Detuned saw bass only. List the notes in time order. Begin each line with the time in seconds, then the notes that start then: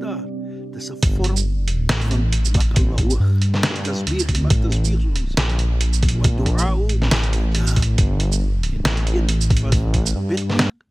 1.03 G1
1.89 A1
3.20 G2
4.07 D2
4.50 A1
5.37 A#1
6.68 A1
7.11 A1
7.77 A1
7.98 G1
8.85 A1
10.15 G2